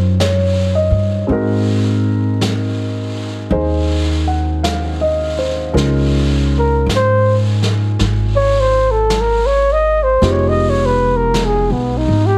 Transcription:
Already playing: F#2 F#3 C#4 D#4 F4 A#4 C5
0.20 C#5, brush sweep, snare, hi-hat pedal
0.75 D#5
0.91 G2
1.27 G#2 G#3 C4 D#4 F#4, brush sweep
1.32 A#4
2.41 brush sweep, snare, hi-hat pedal
3.50 D#2 D#4 G#4 C5, brush sweep
4.27 F#5
4.63 F5, brush sweep, snare, hi-hat pedal
5.01 D#5
5.39 C5
5.73 C#2 G#3 C#4 D#4 F4 A#4, brush sweep, snare
6.59 A#4
6.86 G#2, brush sweep, snare, hi-hat pedal
6.96 C5
7.62 snare
7.99 G#1, brush sweep, snare
8.36 C#5
8.60 C5
8.91 A4
9.10 brush sweep, snare, hi-hat pedal
9.21 A#4
9.46 C#5
9.73 D#5
10.03 C5
10.21 F1 G#3 B3 D#4 F4 G4, brush sweep, snare
10.32 C#5
10.49 D#5
10.70 C#5
10.86 B4
11.17 A#4
11.34 brush sweep, snare, hi-hat pedal
11.45 G#4
11.70 B1 B3
11.97 D#4
12.08 G#1
12.26 G4

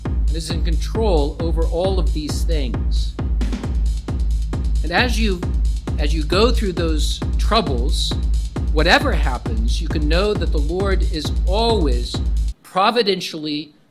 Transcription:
0.05 kick
0.17 G#1
0.28 G#1, open hi-hat
0.50 kick
0.62 G#1
0.72 G#1, open hi-hat
0.84 G#1
0.95 kick
1.06 G#1
1.17 G#1, open hi-hat
1.40 kick
1.51 G#1
1.62 G#1, open hi-hat
1.84 kick
1.96 G#1
2.07 G#1, open hi-hat
2.29 kick
2.41 G#1
2.52 G#1, open hi-hat
2.63 G#1
2.74 kick
2.85 G#1
2.96 G#1, open hi-hat
3.19 kick
3.30 G#1
3.41 G#1, snare, open hi-hat
3.53 snare
3.63 kick, closed hi-hat
3.75 G#1, closed hi-hat
3.86 G#1, open hi-hat
3.97 closed hi-hat
4.08 kick, closed hi-hat
4.20 G#1, closed hi-hat
4.31 G#1, open hi-hat
4.42 G#1, closed hi-hat
4.53 kick, closed hi-hat
4.64 G#1, closed hi-hat
4.75 G#1, open hi-hat
4.87 closed hi-hat
4.98 kick, closed hi-hat
5.09 G#1, closed hi-hat
5.20 G#1, open hi-hat
5.32 closed hi-hat
5.43 kick, closed hi-hat
5.54 G#1, closed hi-hat
5.65 G#1, open hi-hat
5.76 closed hi-hat
5.87 kick, closed hi-hat
5.99 G#1, closed hi-hat
6.10 G#1, open hi-hat
6.21 G#1, closed hi-hat
6.32 kick, closed hi-hat
6.44 G#1, closed hi-hat
6.55 G#1, open hi-hat
6.66 closed hi-hat
6.77 kick, closed hi-hat
6.88 G#1, closed hi-hat
6.99 G#1, open hi-hat
7.11 closed hi-hat
7.22 kick, closed hi-hat
7.33 G#1, closed hi-hat
7.44 G#1, open hi-hat
7.56 closed hi-hat
7.67 kick, closed hi-hat
7.78 G#1, closed hi-hat
7.89 G#1, open hi-hat
8.00 G#1, closed hi-hat
8.11 kick, closed hi-hat
8.23 G#1, closed hi-hat
8.34 G#1, open hi-hat
8.45 closed hi-hat
8.56 kick, closed hi-hat
8.68 G#1, closed hi-hat
8.78 G#1, open hi-hat
8.90 closed hi-hat
9.01 kick, closed hi-hat
9.12 G#1, closed hi-hat
9.23 G#1, open hi-hat
9.35 closed hi-hat
9.46 kick, closed hi-hat
9.57 G#1, closed hi-hat
9.68 G#1, open hi-hat
9.79 G#1, closed hi-hat
9.90 kick, closed hi-hat
10.02 G#1, closed hi-hat
10.13 G#1, open hi-hat
10.24 closed hi-hat
10.35 kick, closed hi-hat
10.47 G#1, closed hi-hat
10.58 G#1, open hi-hat
10.69 closed hi-hat
10.80 kick, closed hi-hat
10.91 G#1, closed hi-hat
11.02 G#1, open hi-hat
11.14 closed hi-hat
11.25 kick, closed hi-hat
11.36 G#1, closed hi-hat
11.47 G#1, open hi-hat
11.59 G#1, closed hi-hat
11.70 kick, closed hi-hat
11.81 G#1, closed hi-hat
11.92 G#1, open hi-hat
12.03 closed hi-hat
12.14 kick, closed hi-hat
12.26 G#1, closed hi-hat
12.37 G#1, open hi-hat
12.48 closed hi-hat

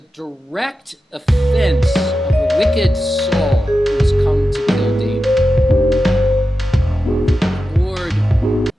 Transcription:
1.28 C#2 B4, kick, ride
1.82 C#5, muted upright bass stroke, kick, ride
1.95 E2, snare, hi-hat pedal, ride
2.30 D#5, kick
2.50 ride
2.63 D#2 C#5, ride
2.85 kick
3.19 ride
3.32 G1 C#5, snare, hi-hat pedal, ride
3.52 kick
3.68 G#4
3.86 ride
4.00 F#1, kick, ride
4.55 ride
4.67 G#1 A3 B3 E4 G#4 B4, snare, hi-hat pedal, ride
5.23 C5, ride
5.37 F1, ride
5.58 kick
5.69 A3 D4 D#4 G4, kick
5.92 ride
6.05 G1, snare, hi-hat pedal, ride
6.60 ride
6.73 E1, kick, ride
7.05 B3 D#4 F#4 G#4
7.28 muted upright bass stroke, kick, ride
7.42 F#1, snare, hi-hat pedal, ride
7.76 kick
7.97 ride
8.10 G#1, ride
8.31 kick
8.42 B3 D#4 F#4 G#4
8.66 ride

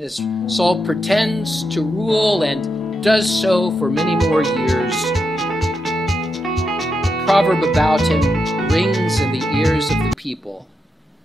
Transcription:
0.18 A2
0.42 B3
0.55 muted clean electric guitar stroke
0.66 E3
0.91 muted clean electric guitar stroke
1.14 E2
1.38 C#4
1.61 E3
2.08 D3 A3 D4 E4
2.33 E4
2.57 A3
2.80 E4
2.93 F#4
3.04 A2
3.29 E4
3.51 A3
3.97 A2 E3 G#3 C#4 G#4, shekere
4.02 G#4
4.20 C#4 B4, shekere
4.32 C#5
4.44 E3 B4, shekere
4.56 A4
4.68 G#4, shekere
4.80 F#4
4.92 E2 G#4, shekere
5.04 B4
5.15 C#4 A4, shekere
5.38 E3 G#4, shekere
5.50 A4
5.61 A4, shekere
5.74 muted clean electric guitar stroke, shekere
5.85 E2 A4, shekere
6.08 B3 G#4, shekere
6.23 shekere
6.34 E3, shekere
6.45 F#4
6.57 E4, shekere
6.68 G#4
6.79 B2 F#4, shekere
6.92 G#4
7.04 B3 F#4, shekere
7.28 E3 A4, shekere
7.40 B4
7.51 A4
7.63 B4, shekere
7.74 A1 A2 A4, shekere
7.98 E2 E3 B4, shekere
8.11 C#5
8.22 A1 C#4 B4, shekere
8.35 A4
8.46 B4, shekere
8.59 F#4
8.70 A2 G#3 G#4, shekere
8.83 B4
8.93 C#4 A4, shekere
9.17 E3 G#4, shekere
9.41 C#4 A4, shekere
9.53 A2 G#4
9.65 D2 D3 A4, shekere
9.89 A1 A3 G#4, shekere
10.01 F#4

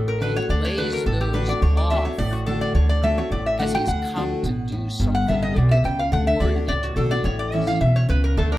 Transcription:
Already playing: A1 A2
0.08 A#4
0.21 D3 A3 D4 F#4 B4
0.35 D4 F#4 C#5
0.49 D2 D3 D5
0.65 C#5
0.77 D3 A3 D4 F#4 B4
0.93 A#4
1.06 A1 A2 A4
1.21 G4
1.33 D3 A3 D4 F#4 B4
1.48 D4 F#4 D5
1.62 D2 D3 C#5
1.77 D5
1.90 D3 A3 D4 F#4 E5
2.04 D4 F#4 C#5
2.18 A1 A2 D5
2.33 F#4
2.46 D3 A3 D4 F#4 A4
2.61 D5
2.74 D2 D3 C#5
2.89 D5
3.03 D3 A3 D4 F#4 E5
3.17 D4 F#4 C#5
3.31 A1 A2 D5
3.46 E5
3.59 D3 A3 D4 F#4 F#5
3.74 D4 F#4 G5
3.87 D2 D3 F#5
4.16 D3 A3 D4 F#4
4.43 A1 B2
4.72 A2
5.00 G1 G2
5.15 F#5
5.28 A1 D3 G3 B3 G4 E5
5.42 D#5
5.56 B1 B2 D5
5.71 E5
5.84 C#2 C#3 G5
5.99 F5
6.12 D2 D3 F#5
6.27 E5
6.40 D2 D3 A3 D4 F#4 D5
6.54 D4 F#4 C#5
6.68 C#2 A2 D5
6.83 F#4
6.96 B1 D3 A3 D4 F#4 A4
7.11 D4 F#4 D5
7.24 A1 A2 C#5
7.39 D5
7.52 E3 A3 C#4 E4 E5
7.66 C#4 E4 F5
7.80 B1 B2 E5
7.96 C#5
8.09 C#2 C#3 B4
8.24 A#4
8.37 D2 D3 A3 A4
8.52 D4 A#4

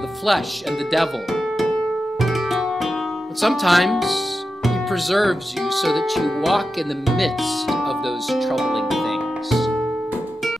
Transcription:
Already playing: G4
0.37 darbuka tek, frame drum
0.53 darbuka ka
0.67 A4, darbuka ka
0.97 A#4, darbuka ka
1.28 A4, darbuka tek, frame drum
1.59 A4, darbuka tek, frame drum
1.90 darbuka ka
2.05 darbuka ka
2.19 G4, darbuka dum, frame drum
2.28 A4
2.35 G4
2.51 F#4
2.80 D#4, darbuka tek, frame drum
2.96 darbuka ka
3.11 darbuka ka
3.41 D4, darbuka ka
3.72 F#4, darbuka tek, frame drum
4.02 G4, darbuka tek, frame drum
4.33 darbuka ka
4.48 darbuka ka
4.63 F#4, frame drum, darbuka dum
5.24 darbuka tek, frame drum
5.55 G4, darbuka ka
5.85 A4, darbuka ka
6.16 G4, darbuka tek, frame drum
6.46 G4, darbuka tek, frame drum
6.77 darbuka ka
6.92 darbuka ka
7.07 F#4, frame drum, darbuka dum
7.38 D#4
7.68 D4, darbuka tek, frame drum
7.83 darbuka ka
7.99 darbuka ka
8.28 C4
8.45 darbuka ka
8.58 D4, darbuka tek
8.90 D#4, darbuka tek, frame drum
9.06 darbuka ka
9.21 darbuka tek
9.36 darbuka ka
9.51 A4, riq, frame drum, darbuka dum
9.67 riq
10.12 riq, darbuka tek, frame drum
10.27 riq, darbuka ka
10.42 A#4, riq, darbuka ka

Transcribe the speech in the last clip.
the flesh, and the devil. But sometimes he preserves you so that you walk in the midst of those troubling things.